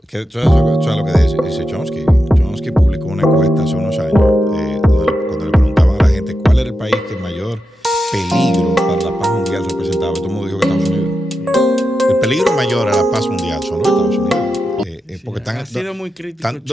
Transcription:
0.43 D#3 A#3, kick
0.47 F4 G4
0.51 C#5
1.15 kick
1.39 cross-stick
2.08 kick
2.31 kick
2.76 kick
3.22 D#3 A#3 E4 G4, cross-stick
3.26 C5
3.33 C#5
4.12 G#3 D#4, kick
4.17 G4 A#4
4.21 C5
4.84 kick
5.08 cross-stick
5.54 kick
5.77 kick
6.00 kick
6.46 kick
6.93 cross-stick
7.85 A#4, closed hi-hat, crash
8.08 closed hi-hat
8.30 F3 G3 C#4 F4, closed hi-hat
8.54 closed hi-hat
8.77 G4, cross-stick, closed hi-hat
9.01 closed hi-hat
9.23 A#4, closed hi-hat
9.46 closed hi-hat
9.70 closed hi-hat
9.93 closed hi-hat
10.15 closed hi-hat
10.62 E3 G3 C#4, cross-stick, closed hi-hat
10.85 closed hi-hat
11.31 closed hi-hat
11.47 C#5
11.54 A#3 C4 G4 C5, closed hi-hat
11.78 closed hi-hat
12.00 C5, closed hi-hat
12.24 closed hi-hat
12.39 A#4
12.46 G#4, cross-stick, closed hi-hat
12.70 closed hi-hat
12.92 G#4, closed hi-hat
13.16 closed hi-hat
13.39 closed hi-hat
13.62 closed hi-hat
13.84 G3 A#3 C4 G4, closed hi-hat
14.31 F4, cross-stick, closed hi-hat
14.55 closed hi-hat
14.78 G3 G#3 D#4

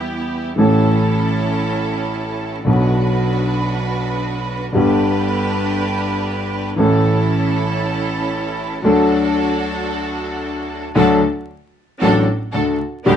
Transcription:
Already playing: E2 E3 G3 B3 E4 G4
0.56 A1 A2 E3 A3 C#4 E4 A4
0.60 A4
2.65 B1 B2 D3 F#3 B3 D4 F#4 B4
4.72 G1 G2 D3 G3 B3 D4 G4 B4
4.77 G4
6.76 A1 A2 E3 A3 C#4 E4 A4
8.82 D2 D3 F#3 A3 D4 F#4 A4
8.87 A4
10.95 D2 D3 F#3 A3 D4 F#4 A4
12.01 A1 A2 F#3 A3 D4 F#4 A4
12.53 D2 D3 D4 F#4 A4
13.06 D2 D3 G3 B3 D4 G4

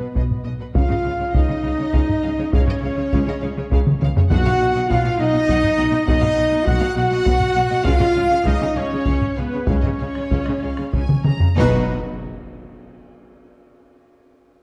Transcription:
Already playing: B3 B4
0.15 B1 B2 D#5, taiko
0.31 taiko low-mid
0.45 B1 B2 D#5
0.60 B2 B4
0.74 C#2 C#3 F4 F5, taiko
0.89 C#3 D#5, taiko low-mid
1.04 C#2 C#3 F5
1.20 C#3 C#5
1.34 C#2 C#3 D#4 D#5 F5, taiko
1.48 C#3 D#5
1.63 C#2 C#3 F5
1.78 C#3 C#5
1.92 C#2 C#3 F5, taiko
2.09 taiko low-mid
2.23 C#2 C#3 F5
2.38 C#3 C#5
2.52 C#2 C#3 C#4 C#5 F5, taiko
2.67 C#3 D#5, taiko low-mid
2.82 C#2 C#3 F5
2.97 C#3 C#5
3.13 C#2 C#3 F5, taiko
3.27 C#3 D#5
3.41 C#2 C#3 F5
3.57 C#3 C#5
3.71 C#2 C#3 F5, taiko
3.87 taiko mid
4.01 C#2 C#3 F5, taiko mid
4.16 C#3 C#5, taiko low
4.30 B1 B2 F#4 F#5, taiko
4.46 B2 F5, taiko low-mid
4.60 B1 B2 F#5
4.75 B2 D#5
4.88 B1 B2 F4 F5 F#5, taiko
5.05 B2 F5
5.18 B1 B2 D#4 D#5 F#5
5.33 B2 D#5
5.48 B1 B2 F#5, taiko
5.64 taiko low-mid
5.77 B1 B2 F#5
5.91 B2 D#5
6.05 B1 B2 D#4 D#5 F#5, taiko
6.20 B2 F5, taiko low-mid
6.34 B1 B2 F#5
6.47 B2 D#5
6.64 B1 B2 F#4 F#5, taiko
6.79 B2 F5
6.94 B1 B2 F#4 F#5
7.11 B2 D#5
7.25 B1 B2 F#5, taiko
7.40 taiko low-mid
7.54 B1 B2 F#5
7.69 B2 D#5
7.83 C#2 C#3 F4 F5, taiko
7.99 C#3 D#5, taiko low-mid
8.13 C#2 C#3 F5
8.29 C#3 C#5
8.44 C#2 C#3 D#4 D#5 F5, taiko
8.59 C#3 D#5
8.76 C#2 C#3 C#4 C#5 F5
8.90 C#3 C#5
9.04 C#2 C#3 F5, taiko
9.21 taiko low-mid
9.36 C#2 C#3 B3 B4 F5
9.52 C#3 C#5
9.67 C#2 C#3 C#4 C#5 F5, taiko
9.82 C#3 D#5, taiko low-mid
9.99 C#2 C#3 F5
10.13 C#3 C#5, taiko rim
10.29 C#2 C#3 F5, taiko
10.43 D#5, taiko rim
10.48 C#3
10.60 C#2 C#3 F5
10.77 C#3, taiko rim
10.93 C#2 C#3 G#5, taiko
11.09 taiko mid
11.25 C#2 C#3 A#5, taiko mid
11.40 C#3, taiko low
11.55 B1 B2 D#4 F#4 B4 D#5 B5, impact

